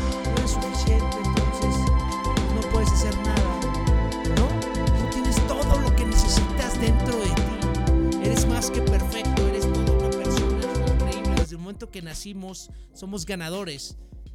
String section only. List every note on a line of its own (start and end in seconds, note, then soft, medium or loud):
0.00 5.83 C4 medium
0.00 7.83 E4 medium
0.00 1.85 G5 medium
0.00 3.83 C6 medium
1.87 5.83 A5 medium
3.87 7.83 B5 medium
5.87 7.85 D5 medium
5.87 11.46 G5 medium
7.87 11.46 C4 medium
7.87 11.46 E4 medium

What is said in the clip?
No eres suficiente, entonces, pues no puedes hacer nada. No, tú tienes todo lo que necesitas dentro de ti. Eres más que perfecto, eres toda una persona increíble. Desde el momento que nacimos, somos ganadores.